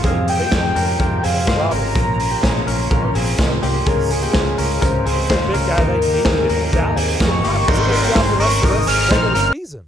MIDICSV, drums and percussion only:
0, 0, Header, 1, 2, 480
1, 0, Start_track
1, 0, Key_signature, -4, "major"
1, 0, Tempo, 476948
1, 43, Time_signature, 4, 2, 24, 8
1, 9590, End_track
2, 0, Start_track
2, 0, Title_t, "Drums"
2, 37, Note_on_c, 9, 42, 70
2, 40, Note_on_c, 9, 36, 105
2, 138, Note_off_c, 9, 42, 0
2, 141, Note_off_c, 9, 36, 0
2, 279, Note_on_c, 9, 46, 68
2, 380, Note_off_c, 9, 46, 0
2, 520, Note_on_c, 9, 38, 101
2, 525, Note_on_c, 9, 36, 98
2, 526, Note_on_c, 9, 42, 66
2, 620, Note_off_c, 9, 38, 0
2, 625, Note_off_c, 9, 36, 0
2, 627, Note_off_c, 9, 42, 0
2, 766, Note_on_c, 9, 46, 68
2, 867, Note_off_c, 9, 46, 0
2, 1003, Note_on_c, 9, 42, 65
2, 1004, Note_on_c, 9, 36, 102
2, 1104, Note_off_c, 9, 42, 0
2, 1105, Note_off_c, 9, 36, 0
2, 1246, Note_on_c, 9, 46, 82
2, 1346, Note_off_c, 9, 46, 0
2, 1479, Note_on_c, 9, 42, 74
2, 1484, Note_on_c, 9, 36, 114
2, 1487, Note_on_c, 9, 38, 103
2, 1580, Note_off_c, 9, 42, 0
2, 1585, Note_off_c, 9, 36, 0
2, 1588, Note_off_c, 9, 38, 0
2, 1722, Note_on_c, 9, 46, 65
2, 1823, Note_off_c, 9, 46, 0
2, 1966, Note_on_c, 9, 42, 77
2, 1968, Note_on_c, 9, 36, 110
2, 2066, Note_off_c, 9, 42, 0
2, 2068, Note_off_c, 9, 36, 0
2, 2210, Note_on_c, 9, 46, 64
2, 2311, Note_off_c, 9, 46, 0
2, 2447, Note_on_c, 9, 38, 95
2, 2451, Note_on_c, 9, 36, 107
2, 2454, Note_on_c, 9, 42, 66
2, 2548, Note_off_c, 9, 38, 0
2, 2552, Note_off_c, 9, 36, 0
2, 2555, Note_off_c, 9, 42, 0
2, 2694, Note_on_c, 9, 46, 67
2, 2794, Note_off_c, 9, 46, 0
2, 2929, Note_on_c, 9, 36, 105
2, 2930, Note_on_c, 9, 42, 69
2, 3030, Note_off_c, 9, 36, 0
2, 3030, Note_off_c, 9, 42, 0
2, 3171, Note_on_c, 9, 46, 86
2, 3272, Note_off_c, 9, 46, 0
2, 3403, Note_on_c, 9, 42, 71
2, 3409, Note_on_c, 9, 36, 115
2, 3411, Note_on_c, 9, 38, 102
2, 3504, Note_off_c, 9, 42, 0
2, 3509, Note_off_c, 9, 36, 0
2, 3512, Note_off_c, 9, 38, 0
2, 3652, Note_on_c, 9, 46, 61
2, 3752, Note_off_c, 9, 46, 0
2, 3888, Note_on_c, 9, 42, 73
2, 3892, Note_on_c, 9, 36, 110
2, 3988, Note_off_c, 9, 42, 0
2, 3993, Note_off_c, 9, 36, 0
2, 4131, Note_on_c, 9, 46, 65
2, 4232, Note_off_c, 9, 46, 0
2, 4362, Note_on_c, 9, 38, 98
2, 4369, Note_on_c, 9, 42, 69
2, 4373, Note_on_c, 9, 36, 100
2, 4463, Note_off_c, 9, 38, 0
2, 4470, Note_off_c, 9, 42, 0
2, 4474, Note_off_c, 9, 36, 0
2, 4612, Note_on_c, 9, 46, 68
2, 4713, Note_off_c, 9, 46, 0
2, 4854, Note_on_c, 9, 36, 105
2, 4854, Note_on_c, 9, 42, 68
2, 4954, Note_off_c, 9, 42, 0
2, 4955, Note_off_c, 9, 36, 0
2, 5097, Note_on_c, 9, 46, 79
2, 5198, Note_off_c, 9, 46, 0
2, 5328, Note_on_c, 9, 42, 71
2, 5333, Note_on_c, 9, 36, 109
2, 5336, Note_on_c, 9, 38, 104
2, 5429, Note_off_c, 9, 42, 0
2, 5434, Note_off_c, 9, 36, 0
2, 5437, Note_off_c, 9, 38, 0
2, 5578, Note_on_c, 9, 46, 66
2, 5679, Note_off_c, 9, 46, 0
2, 5815, Note_on_c, 9, 42, 75
2, 5817, Note_on_c, 9, 36, 105
2, 5915, Note_off_c, 9, 42, 0
2, 5918, Note_off_c, 9, 36, 0
2, 6057, Note_on_c, 9, 46, 64
2, 6157, Note_off_c, 9, 46, 0
2, 6289, Note_on_c, 9, 38, 102
2, 6296, Note_on_c, 9, 36, 103
2, 6296, Note_on_c, 9, 42, 67
2, 6389, Note_off_c, 9, 38, 0
2, 6396, Note_off_c, 9, 42, 0
2, 6397, Note_off_c, 9, 36, 0
2, 6535, Note_on_c, 9, 46, 70
2, 6636, Note_off_c, 9, 46, 0
2, 6773, Note_on_c, 9, 36, 103
2, 6775, Note_on_c, 9, 42, 73
2, 6874, Note_off_c, 9, 36, 0
2, 6876, Note_off_c, 9, 42, 0
2, 7016, Note_on_c, 9, 46, 86
2, 7117, Note_off_c, 9, 46, 0
2, 7246, Note_on_c, 9, 42, 72
2, 7250, Note_on_c, 9, 36, 117
2, 7254, Note_on_c, 9, 38, 101
2, 7347, Note_off_c, 9, 42, 0
2, 7351, Note_off_c, 9, 36, 0
2, 7355, Note_off_c, 9, 38, 0
2, 7491, Note_on_c, 9, 46, 64
2, 7592, Note_off_c, 9, 46, 0
2, 7730, Note_on_c, 9, 49, 107
2, 7733, Note_on_c, 9, 36, 124
2, 7831, Note_off_c, 9, 49, 0
2, 7833, Note_off_c, 9, 36, 0
2, 7970, Note_on_c, 9, 44, 68
2, 7970, Note_on_c, 9, 46, 72
2, 8071, Note_off_c, 9, 44, 0
2, 8071, Note_off_c, 9, 46, 0
2, 8206, Note_on_c, 9, 38, 117
2, 8210, Note_on_c, 9, 44, 66
2, 8212, Note_on_c, 9, 36, 118
2, 8213, Note_on_c, 9, 46, 81
2, 8306, Note_off_c, 9, 38, 0
2, 8310, Note_off_c, 9, 44, 0
2, 8313, Note_off_c, 9, 36, 0
2, 8313, Note_off_c, 9, 46, 0
2, 8452, Note_on_c, 9, 44, 65
2, 8454, Note_on_c, 9, 46, 82
2, 8552, Note_off_c, 9, 44, 0
2, 8555, Note_off_c, 9, 46, 0
2, 8689, Note_on_c, 9, 36, 121
2, 8691, Note_on_c, 9, 44, 66
2, 8693, Note_on_c, 9, 46, 80
2, 8790, Note_off_c, 9, 36, 0
2, 8792, Note_off_c, 9, 44, 0
2, 8794, Note_off_c, 9, 46, 0
2, 8927, Note_on_c, 9, 44, 70
2, 8927, Note_on_c, 9, 46, 96
2, 9027, Note_off_c, 9, 44, 0
2, 9027, Note_off_c, 9, 46, 0
2, 9162, Note_on_c, 9, 46, 80
2, 9165, Note_on_c, 9, 36, 127
2, 9168, Note_on_c, 9, 44, 74
2, 9170, Note_on_c, 9, 38, 112
2, 9262, Note_off_c, 9, 46, 0
2, 9266, Note_off_c, 9, 36, 0
2, 9268, Note_off_c, 9, 44, 0
2, 9270, Note_off_c, 9, 38, 0
2, 9409, Note_on_c, 9, 44, 70
2, 9409, Note_on_c, 9, 46, 70
2, 9509, Note_off_c, 9, 46, 0
2, 9510, Note_off_c, 9, 44, 0
2, 9590, End_track
0, 0, End_of_file